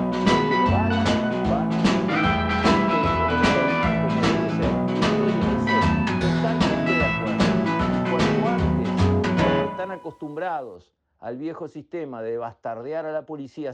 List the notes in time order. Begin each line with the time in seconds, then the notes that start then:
Already playing: B1 B2
0.12 B2 F#3, snare
0.19 snare
0.25 B2 D#3 G#3 A3 B3 F#4 B5, kick, snare, hi-hat pedal
0.51 B2 F#3 B3 F#4 B5, muted upright bass stroke, snare
0.65 F#2 B2 C#3 A3 A5, kick, snare
0.90 B2 A3 F#5, snare
0.98 snare
1.05 B2 A3, kick, snare, hi-hat pedal
1.30 B2 F#3, muted upright bass stroke, snare
1.44 A1 A2 E3, kick, snare
1.70 A2 E3, snare
1.77 snare
1.83 A2 E3 F#3 G3 C#4 E4, kick, snare, hi-hat pedal
2.08 A2 E3 C#4 E4 E5 G5, muted upright bass stroke, snare
2.23 E1 E2 A2 G3 E5 G5, kick, snare
2.49 A2 G3 E5 G5, snare
2.57 snare
2.62 A2 E3 G3 C#4 E4 B4 E5, kick, snare, hi-hat pedal
2.88 A2 E3 C#4 E4 B4 E5, muted upright bass stroke, snare
3.03 E1 E2 B2 B4 E5, kick, snare
3.28 E2 B2 B4 D5, snare
3.36 snare
3.42 E2 C#3 D3 G#3 B3 E4 B4 D5, kick, snare, hi-hat pedal
3.68 E2 B2 B3 E4 B4 D5, muted upright bass stroke, snare
3.82 A1 A2 E3 E5, kick, snare
4.07 A2 G3, snare
4.16 snare
4.22 A2 E3 G3 C#4 E4, kick, snare, hi-hat pedal
4.48 A2 E3 C#4 E4, muted upright bass stroke, snare
4.62 B1 B2 F#3, kick, snare
4.87 B2 F#3, muted upright bass stroke, snare
4.95 snare
5.01 B1 B2 D#3 G#3 A3 B3 F#4, kick, snare, hi-hat pedal
5.27 B2 F#3, muted upright bass stroke, snare
5.41 C#2 G#2 B2 A3, kick, snare
5.67 B2 A3 B5, snare
5.74 snare
5.81 D#2 F#2 B2 A3 A5, kick, snare, hi-hat pedal
6.07 B2 F#3 G#5, floor tom
6.20 E2 B2, kick, snare, crash
6.34 snare
6.46 E2 B2, snare
6.60 B1 E2 C#3 D3 G#3 B3 E4, kick, snare, hi-hat pedal
6.86 E2 B2 B3 E4 E5, muted upright bass stroke, snare
7.00 A1 A2 E3, kick, snare
7.25 A2 E3, snare
7.38 A#1 A2 E3 F#3 G3 C#4 E4, kick, snare, hi-hat pedal
7.64 A2 E3 C#4 E4 B4, muted upright bass stroke, snare
7.79 B1 B2 F#3 A4, kick, snare
7.93 snare
8.05 B2 F#3 B4, muted upright bass stroke, snare
8.18 C#2 B2 D#3 G#3 A3 B3 F#4, kick, snare, hi-hat pedal
8.44 B2 F#3 B3 F#4, muted upright bass stroke, snare
8.58 D#2 G#2 B2 F#3, kick, snare
8.84 B2 F#3, muted upright bass stroke, snare
8.97 F#2 B2 G#3, kick, snare, hi-hat pedal
9.24 B2 F#3, floor tom
9.37 E2 B2 D3 E3 G#3 B3 D4 E4 G#4 B4 C#5, kick, floor tom